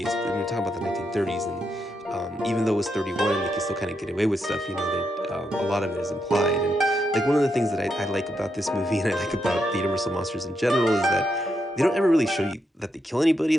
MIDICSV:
0, 0, Header, 1, 4, 480
1, 0, Start_track
1, 0, Key_signature, -2, "major"
1, 0, Tempo, 783085
1, 29, Time_signature, 4, 2, 24, 8
1, 1949, Key_signature, -3, "major"
1, 7681, End_track
2, 0, Start_track
2, 0, Title_t, "Mandolin"
2, 0, Program_c, 0, 25
2, 33, Note_on_c, 0, 70, 88
2, 1447, Note_off_c, 0, 70, 0
2, 1753, Note_on_c, 0, 72, 81
2, 1951, Note_off_c, 0, 72, 0
2, 1954, Note_on_c, 0, 74, 103
2, 2407, Note_off_c, 0, 74, 0
2, 2721, Note_on_c, 0, 75, 82
2, 2925, Note_off_c, 0, 75, 0
2, 2928, Note_on_c, 0, 74, 81
2, 3890, Note_off_c, 0, 74, 0
2, 3893, Note_on_c, 0, 74, 95
2, 3960, Note_off_c, 0, 74, 0
2, 3960, Note_on_c, 0, 75, 95
2, 4161, Note_off_c, 0, 75, 0
2, 4171, Note_on_c, 0, 79, 108
2, 4370, Note_off_c, 0, 79, 0
2, 4375, Note_on_c, 0, 77, 93
2, 4846, Note_on_c, 0, 75, 83
2, 4857, Note_off_c, 0, 77, 0
2, 5294, Note_off_c, 0, 75, 0
2, 5592, Note_on_c, 0, 72, 78
2, 5794, Note_off_c, 0, 72, 0
2, 5797, Note_on_c, 0, 73, 98
2, 5901, Note_off_c, 0, 73, 0
2, 5901, Note_on_c, 0, 74, 98
2, 6556, Note_off_c, 0, 74, 0
2, 6558, Note_on_c, 0, 75, 89
2, 6658, Note_off_c, 0, 75, 0
2, 6661, Note_on_c, 0, 77, 92
2, 6761, Note_off_c, 0, 77, 0
2, 6765, Note_on_c, 0, 79, 99
2, 7524, Note_off_c, 0, 79, 0
2, 7526, Note_on_c, 0, 77, 85
2, 7681, Note_off_c, 0, 77, 0
2, 7681, End_track
3, 0, Start_track
3, 0, Title_t, "Ukulele"
3, 0, Program_c, 1, 24
3, 31, Note_on_c, 1, 65, 71
3, 31, Note_on_c, 1, 74, 80
3, 35, Note_on_c, 1, 70, 76
3, 36, Note_on_c, 1, 77, 80
3, 295, Note_off_c, 1, 77, 0
3, 302, Note_off_c, 1, 65, 0
3, 302, Note_off_c, 1, 74, 0
3, 302, Note_on_c, 1, 77, 54
3, 303, Note_off_c, 1, 70, 0
3, 310, Note_on_c, 1, 70, 46
3, 314, Note_on_c, 1, 65, 38
3, 505, Note_off_c, 1, 65, 0
3, 509, Note_off_c, 1, 70, 0
3, 509, Note_on_c, 1, 74, 56
3, 510, Note_off_c, 1, 77, 0
3, 512, Note_on_c, 1, 65, 62
3, 516, Note_on_c, 1, 70, 55
3, 520, Note_on_c, 1, 77, 65
3, 768, Note_off_c, 1, 77, 0
3, 773, Note_off_c, 1, 70, 0
3, 776, Note_on_c, 1, 77, 58
3, 780, Note_on_c, 1, 70, 54
3, 781, Note_off_c, 1, 65, 0
3, 781, Note_off_c, 1, 74, 0
3, 788, Note_on_c, 1, 65, 43
3, 1250, Note_off_c, 1, 77, 0
3, 1257, Note_on_c, 1, 77, 58
3, 1265, Note_off_c, 1, 65, 0
3, 1265, Note_off_c, 1, 70, 0
3, 1265, Note_on_c, 1, 70, 47
3, 1271, Note_on_c, 1, 65, 49
3, 1463, Note_off_c, 1, 65, 0
3, 1466, Note_off_c, 1, 70, 0
3, 1467, Note_off_c, 1, 77, 0
3, 1468, Note_on_c, 1, 74, 66
3, 1470, Note_on_c, 1, 65, 74
3, 1476, Note_on_c, 1, 70, 70
3, 1479, Note_on_c, 1, 77, 74
3, 1949, Note_off_c, 1, 74, 0
3, 1950, Note_off_c, 1, 65, 0
3, 1951, Note_on_c, 1, 67, 79
3, 1954, Note_off_c, 1, 77, 0
3, 1955, Note_off_c, 1, 70, 0
3, 1955, Note_on_c, 1, 63, 72
3, 1957, Note_on_c, 1, 70, 79
3, 1961, Note_on_c, 1, 74, 73
3, 2702, Note_off_c, 1, 67, 0
3, 2705, Note_off_c, 1, 70, 0
3, 2705, Note_on_c, 1, 70, 43
3, 2707, Note_off_c, 1, 74, 0
3, 2709, Note_off_c, 1, 63, 0
3, 2711, Note_on_c, 1, 63, 42
3, 2901, Note_off_c, 1, 70, 0
3, 2902, Note_off_c, 1, 63, 0
3, 2904, Note_on_c, 1, 67, 60
3, 2910, Note_on_c, 1, 63, 57
3, 2912, Note_on_c, 1, 70, 58
3, 2915, Note_on_c, 1, 74, 64
3, 3170, Note_off_c, 1, 74, 0
3, 3177, Note_on_c, 1, 74, 47
3, 3178, Note_off_c, 1, 70, 0
3, 3179, Note_off_c, 1, 67, 0
3, 3182, Note_off_c, 1, 63, 0
3, 3185, Note_on_c, 1, 70, 44
3, 3191, Note_on_c, 1, 63, 45
3, 3382, Note_off_c, 1, 63, 0
3, 3383, Note_off_c, 1, 70, 0
3, 3384, Note_on_c, 1, 67, 76
3, 3385, Note_off_c, 1, 74, 0
3, 3389, Note_on_c, 1, 63, 82
3, 3391, Note_on_c, 1, 70, 80
3, 3392, Note_on_c, 1, 74, 86
3, 3651, Note_off_c, 1, 74, 0
3, 3658, Note_on_c, 1, 74, 56
3, 3659, Note_off_c, 1, 67, 0
3, 3659, Note_off_c, 1, 70, 0
3, 3662, Note_off_c, 1, 63, 0
3, 3666, Note_on_c, 1, 70, 49
3, 3673, Note_on_c, 1, 63, 46
3, 3859, Note_off_c, 1, 70, 0
3, 3866, Note_on_c, 1, 70, 80
3, 3867, Note_off_c, 1, 63, 0
3, 3868, Note_off_c, 1, 74, 0
3, 3869, Note_on_c, 1, 60, 70
3, 3873, Note_on_c, 1, 68, 81
3, 3876, Note_on_c, 1, 75, 85
3, 4614, Note_off_c, 1, 75, 0
3, 4621, Note_on_c, 1, 75, 54
3, 4622, Note_off_c, 1, 60, 0
3, 4624, Note_off_c, 1, 70, 0
3, 4627, Note_off_c, 1, 68, 0
3, 4627, Note_on_c, 1, 68, 49
3, 4633, Note_on_c, 1, 60, 47
3, 4826, Note_off_c, 1, 60, 0
3, 4828, Note_off_c, 1, 68, 0
3, 4830, Note_off_c, 1, 75, 0
3, 4830, Note_on_c, 1, 70, 66
3, 4833, Note_on_c, 1, 60, 63
3, 4837, Note_on_c, 1, 68, 57
3, 4839, Note_on_c, 1, 75, 68
3, 5098, Note_off_c, 1, 75, 0
3, 5102, Note_off_c, 1, 70, 0
3, 5104, Note_off_c, 1, 60, 0
3, 5104, Note_off_c, 1, 68, 0
3, 5106, Note_on_c, 1, 75, 55
3, 5111, Note_on_c, 1, 68, 49
3, 5117, Note_on_c, 1, 60, 45
3, 5306, Note_off_c, 1, 60, 0
3, 5307, Note_off_c, 1, 68, 0
3, 5309, Note_on_c, 1, 70, 86
3, 5310, Note_off_c, 1, 75, 0
3, 5314, Note_on_c, 1, 60, 79
3, 5314, Note_on_c, 1, 68, 92
3, 5318, Note_on_c, 1, 75, 89
3, 5577, Note_off_c, 1, 75, 0
3, 5582, Note_off_c, 1, 70, 0
3, 5583, Note_off_c, 1, 68, 0
3, 5584, Note_off_c, 1, 60, 0
3, 5585, Note_on_c, 1, 75, 50
3, 5590, Note_on_c, 1, 68, 49
3, 5595, Note_on_c, 1, 60, 44
3, 5783, Note_off_c, 1, 68, 0
3, 5786, Note_on_c, 1, 70, 77
3, 5787, Note_off_c, 1, 60, 0
3, 5789, Note_on_c, 1, 65, 77
3, 5790, Note_on_c, 1, 68, 79
3, 5792, Note_off_c, 1, 75, 0
3, 5796, Note_on_c, 1, 74, 93
3, 6534, Note_off_c, 1, 74, 0
3, 6541, Note_off_c, 1, 68, 0
3, 6541, Note_on_c, 1, 74, 52
3, 6542, Note_off_c, 1, 65, 0
3, 6549, Note_on_c, 1, 68, 51
3, 6555, Note_on_c, 1, 65, 45
3, 6567, Note_off_c, 1, 70, 0
3, 6747, Note_off_c, 1, 65, 0
3, 6750, Note_off_c, 1, 74, 0
3, 6752, Note_on_c, 1, 70, 62
3, 6754, Note_off_c, 1, 68, 0
3, 6754, Note_on_c, 1, 65, 59
3, 6761, Note_on_c, 1, 68, 68
3, 6765, Note_on_c, 1, 74, 67
3, 7019, Note_off_c, 1, 74, 0
3, 7024, Note_off_c, 1, 70, 0
3, 7025, Note_off_c, 1, 65, 0
3, 7025, Note_off_c, 1, 68, 0
3, 7026, Note_on_c, 1, 74, 55
3, 7032, Note_on_c, 1, 68, 47
3, 7038, Note_on_c, 1, 65, 42
3, 7229, Note_off_c, 1, 65, 0
3, 7231, Note_off_c, 1, 68, 0
3, 7233, Note_off_c, 1, 74, 0
3, 7234, Note_on_c, 1, 70, 79
3, 7236, Note_on_c, 1, 65, 84
3, 7238, Note_on_c, 1, 68, 87
3, 7243, Note_on_c, 1, 74, 84
3, 7501, Note_off_c, 1, 74, 0
3, 7505, Note_off_c, 1, 68, 0
3, 7505, Note_off_c, 1, 70, 0
3, 7506, Note_off_c, 1, 65, 0
3, 7509, Note_on_c, 1, 74, 48
3, 7513, Note_on_c, 1, 68, 47
3, 7519, Note_on_c, 1, 65, 39
3, 7681, Note_off_c, 1, 65, 0
3, 7681, Note_off_c, 1, 68, 0
3, 7681, Note_off_c, 1, 74, 0
3, 7681, End_track
4, 0, Start_track
4, 0, Title_t, "Steel-string acoustic guitar"
4, 0, Program_c, 2, 25
4, 0, Note_on_c, 2, 67, 85
4, 22, Note_on_c, 2, 65, 84
4, 73, Note_off_c, 2, 67, 0
4, 496, Note_on_c, 2, 67, 84
4, 520, Note_off_c, 2, 65, 0
4, 775, Note_off_c, 2, 67, 0
4, 777, Note_on_c, 2, 65, 69
4, 984, Note_off_c, 2, 65, 0
4, 986, Note_on_c, 2, 67, 81
4, 1462, Note_off_c, 2, 67, 0
4, 1464, Note_on_c, 2, 65, 66
4, 1922, Note_off_c, 2, 65, 0
4, 1934, Note_on_c, 2, 67, 92
4, 3380, Note_on_c, 2, 70, 103
4, 3426, Note_off_c, 2, 67, 0
4, 3862, Note_off_c, 2, 70, 0
4, 3865, Note_on_c, 2, 68, 103
4, 5788, Note_on_c, 2, 70, 106
4, 5846, Note_off_c, 2, 68, 0
4, 7681, Note_off_c, 2, 70, 0
4, 7681, End_track
0, 0, End_of_file